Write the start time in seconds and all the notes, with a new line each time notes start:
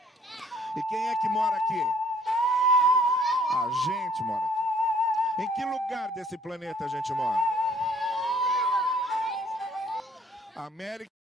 0.51 B5
0.55 A5
2.26 A#5
2.44 B5
3.86 B5
3.98 A5
5.46 G5
6.66 A5
8.13 A#5
8.32 B5
9.10 A5
9.30 G5
9.46 A5
9.59 G5
9.72 G5
9.87 A5